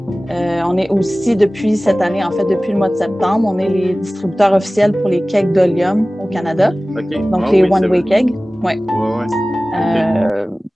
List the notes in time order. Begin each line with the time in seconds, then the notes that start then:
0.08 C2
0.38 D4
0.68 C4
0.96 E3 G4
1.29 G2
1.58 D4
1.86 G2 C5
2.08 D5
2.17 D4
2.30 A#4
2.46 C4
2.54 C5
2.75 E3 A#4
3.07 G2
3.19 A4
3.35 D4
3.62 G2 G4
3.94 D4
4.23 B3
4.53 G3
4.82 D3
4.93 B4
5.10 D4
5.39 D3 G4
5.70 D4
5.99 B3
6.30 G3
6.58 D3
6.88 D4
7.14 D2 D5
7.46 F4
7.75 D4
8.05 A3
8.33 A2
8.61 F4
8.88 A2 A5
9.20 F4
9.32 A#5
9.48 D4
9.54 A5
9.76 A3 G5
10.07 A2